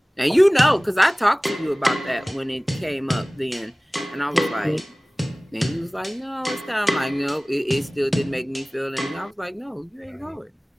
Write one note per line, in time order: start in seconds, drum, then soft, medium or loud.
0.59 kick medium
0.59 closed hi-hat medium
1.02 closed hi-hat soft
1.44 cross-stick soft
1.44 closed hi-hat soft
1.85 cross-stick medium
1.85 closed hi-hat medium
2.27 closed hi-hat soft
2.68 kick medium
2.68 closed hi-hat soft
3.10 kick medium
3.10 closed hi-hat medium
3.52 closed hi-hat soft
3.94 cross-stick soft
3.94 closed hi-hat soft
4.36 cross-stick medium
4.36 closed hi-hat medium
4.78 closed hi-hat soft
5.19 kick medium
5.19 closed hi-hat soft
5.61 kick medium
5.61 closed hi-hat medium
6.05 closed hi-hat soft
6.45 cross-stick soft
6.45 closed hi-hat soft
6.87 cross-stick medium
6.87 closed hi-hat medium
7.28 closed hi-hat soft
7.71 kick medium
7.71 closed hi-hat soft
8.13 kick medium
8.13 closed hi-hat medium
8.55 closed hi-hat soft
8.97 cross-stick soft
8.97 closed hi-hat soft